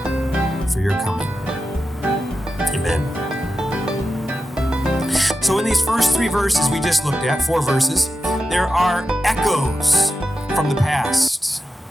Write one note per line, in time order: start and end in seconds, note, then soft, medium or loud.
0.04 0.43 C2 medium
0.04 0.59 C3 medium
0.04 0.35 C5 loud
0.32 0.60 E3 medium
0.32 0.60 G3 medium
0.32 0.43 C4 medium
0.32 0.61 C4 medium
0.32 0.44 E4 medium
0.32 0.61 E4 medium
0.32 0.60 G4 medium
0.32 0.44 C5 medium
0.32 0.44 G5 medium
0.61 0.86 B1 medium
0.61 0.89 B2 medium
0.89 1.14 A1 medium
0.89 1.17 A2 medium
0.89 1.00 C4 medium
0.89 1.00 E4 loud
0.89 1.00 C5 loud
0.89 1.00 G5 loud
1.06 1.18 A4 medium
1.17 1.56 G1 medium
1.17 1.73 G2 medium
1.17 1.48 B4 medium
1.46 1.74 D3 medium
1.46 1.74 G3 medium
1.46 1.56 B3 medium
1.46 1.74 B3 medium
1.46 1.57 G4 medium
1.46 1.74 G4 medium
1.46 1.57 D5 medium
1.46 1.74 D5 medium
1.46 1.57 G5 medium
1.75 2.13 D2 medium
1.75 2.01 D3 medium
2.02 2.18 D3 medium
2.02 2.18 G3 medium
2.02 2.13 B3 medium
2.02 2.18 B3 medium
2.02 2.13 G4 medium
2.02 2.17 G4 medium
2.02 2.13 D5 medium
2.02 2.13 G5 loud
2.18 2.31 B3 soft
2.18 2.31 G4 medium
2.31 2.69 G1 medium
2.31 2.85 G2 medium
2.47 2.60 D5 medium
2.58 2.85 D3 medium
2.58 2.86 G3 loud
2.58 2.69 B3 medium
2.58 2.87 B3 loud
2.58 2.69 G4 medium
2.58 2.87 G4 loud
2.58 2.86 G4 medium
2.58 2.70 D5 loud
2.58 2.70 G5 medium
2.86 3.25 D2 medium
2.86 3.13 D3 medium
2.86 3.15 B4 medium
3.14 3.42 D3 medium
3.14 3.42 G3 medium
3.14 3.25 B3 medium
3.14 3.43 B3 medium
3.14 3.26 G4 medium
3.14 3.43 G4 medium
3.14 3.26 D5 medium
3.14 3.26 G5 loud
3.31 3.60 G4 medium
3.43 3.81 G1 medium
3.43 3.98 G2 medium
3.58 3.72 A4 medium
3.71 3.99 D3 medium
3.71 3.99 G3 medium
3.71 3.82 B3 medium
3.71 3.99 B3 medium
3.71 3.82 G4 medium
3.71 4.00 G4 loud
3.71 3.87 B4 medium
3.71 3.82 D5 medium
3.71 3.83 G5 medium
3.88 4.53 D5 loud
3.99 4.38 D2 medium
3.99 4.27 A2 medium
4.28 4.56 B2 medium
4.28 4.38 B3 medium
4.28 4.39 G4 loud
4.28 4.39 D5 medium
4.28 4.39 G5 loud
4.57 4.95 C2 medium
4.57 5.11 C3 medium
4.57 4.71 E5 loud
4.72 4.85 B4 loud
4.84 5.00 E3 medium
4.84 5.00 G3 medium
4.84 5.00 C4 medium
4.84 4.95 C4 medium
4.84 5.00 E4 loud
4.84 4.96 E4 medium
4.84 5.00 C5 loud
4.84 4.96 C5 medium
4.84 4.96 G5 medium
5.01 5.14 C4 soft
5.01 5.13 E4 medium
5.01 5.15 D5 medium
5.13 5.52 G1 medium
5.13 5.40 B2 medium
5.13 5.30 E5 loud
5.30 5.56 D5 loud
5.41 5.68 C3 medium
5.41 5.52 C4 medium
5.41 5.52 E4 loud
5.41 5.52 C5 medium
5.41 5.52 G5 loud
5.58 5.71 C5 medium
5.70 5.89 D2 medium
5.70 5.96 D3 medium
5.70 5.86 B4 loud
5.87 5.98 A4 medium
5.98 6.22 C2 medium
5.98 6.13 D3 medium
5.98 6.08 A3 medium
5.98 6.13 A3 medium
5.98 6.13 D4 medium
5.98 6.08 F#4 medium
5.98 6.12 F#4 loud
5.98 6.14 F#4 medium
5.98 6.08 D5 medium
5.98 6.08 A5 medium
6.13 6.26 D4 soft
6.13 6.27 E4 medium
6.13 6.26 F#4 medium
6.26 6.50 B1 medium
6.26 6.80 A2 medium
6.26 6.42 D4 medium
6.54 6.78 A1 medium
6.54 6.81 D3 medium
6.54 6.64 A3 medium
6.54 6.81 A3 medium
6.54 6.82 D4 loud
6.54 6.65 F#4 medium
6.54 6.82 F#4 medium
6.54 6.65 D5 medium
6.54 6.65 A5 loud
6.66 6.70 B4 medium
6.72 6.84 A4 medium
6.83 7.21 G1 medium
6.83 7.37 G2 medium
6.83 7.12 G4 medium
6.99 7.37 G3 medium
7.11 7.26 D3 medium
7.11 7.26 G3 medium
7.11 7.21 B3 medium
7.11 7.27 B3 medium
7.11 7.21 G4 medium
7.11 7.26 G4 medium
7.11 7.28 B4 medium
7.11 7.21 D5 medium
7.11 7.21 G5 loud
7.27 7.40 B3 soft
7.27 7.39 G4 medium
7.27 7.38 G4 medium
7.39 7.77 D2 medium
7.39 7.66 B2 medium
7.39 7.80 G4 medium
7.55 7.93 B3 medium
7.67 7.95 C3 medium
7.67 7.77 B3 medium
7.67 7.77 G4 medium
7.67 7.77 D5 medium
7.67 7.82 D5 loud
7.67 7.78 G5 loud
7.83 7.96 D4 medium
7.95 8.14 D2 medium
7.95 8.23 D3 medium
7.95 8.24 D4 medium
8.23 8.48 C2 medium
8.23 8.39 D3 medium
8.23 8.33 A3 medium
8.23 8.39 A3 medium
8.23 8.68 D4 medium
8.23 8.39 D4 loud
8.23 8.34 F#4 medium
8.23 8.37 F#4 loud
8.23 8.34 D5 medium
8.23 8.34 A5 medium
8.39 8.78 A3 medium
8.39 8.52 D4 soft
8.39 8.51 F#4 medium
8.52 8.76 B1 medium
8.52 8.79 B2 medium
8.52 8.67 A4 medium
8.68 8.80 D4 medium
8.79 9.04 A1 medium
8.79 9.07 A2 medium
8.79 8.90 A3 loud
8.79 8.95 D4 medium
8.79 8.90 F#4 medium
8.79 8.90 D5 medium
8.79 8.90 A5 loud
8.96 9.52 D4 medium
9.07 9.45 G1 medium
9.07 9.62 G2 medium
9.07 9.35 B4 loud
9.24 9.62 D3 medium
9.36 9.51 D3 medium
9.36 9.52 G3 medium
9.36 9.46 B3 medium
9.36 9.52 B3 medium
9.36 9.46 G4 medium
9.36 9.51 G4 loud
9.36 9.52 A4 medium
9.36 9.47 D5 loud
9.36 9.47 G5 loud
9.52 9.65 B3 soft
9.52 9.93 D4 medium
9.52 9.64 G4 medium
9.64 10.02 D2 medium
9.64 9.92 D3 medium
9.64 10.05 G3 medium
9.80 10.07 B3 medium
9.92 10.20 D3 medium
9.92 10.20 G3 medium
9.92 10.02 B3 medium
9.92 10.20 B3 medium
9.92 10.36 D4 medium
9.92 10.03 G4 medium
9.92 10.20 G4 medium
9.92 10.03 D5 loud
9.92 10.03 G5 loud
10.09 10.47 B3 medium
10.20 10.58 G1 loud
10.20 10.75 G2 medium
10.20 10.64 B4 medium
10.37 11.21 D4 medium
10.49 10.64 D3 medium
10.49 10.64 G3 medium
10.49 10.59 B3 medium
10.49 10.64 B3 medium
10.49 10.59 G4 medium
10.49 10.90 G4 medium
10.49 10.63 G4 medium
10.49 10.59 D5 medium
10.49 10.60 G5 medium
10.64 10.91 G3 medium
10.64 10.77 B3 medium
10.64 10.77 G4 medium
10.76 11.14 D2 medium
10.76 11.04 B2 medium
10.76 11.04 D5 loud
10.93 11.28 G3 medium
11.05 11.28 C3 medium
11.05 11.15 B3 medium
11.05 11.15 G4 medium
11.05 11.19 B4 medium
11.05 11.16 D5 loud
11.05 11.16 G5 loud
11.21 11.28 D4 medium